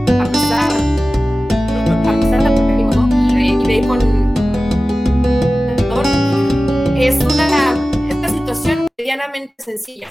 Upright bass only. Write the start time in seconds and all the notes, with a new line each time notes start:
0.08 G1
0.80 C#2
1.14 B1
1.50 A1
2.22 E1
2.93 G1
3.64 G1
3.99 F#1
4.35 E1
4.71 D2
5.06 C#2
5.42 B1
5.78 A1
6.13 A1
6.50 B1
6.85 C#2
7.21 D2
7.92 A1
8.64 D2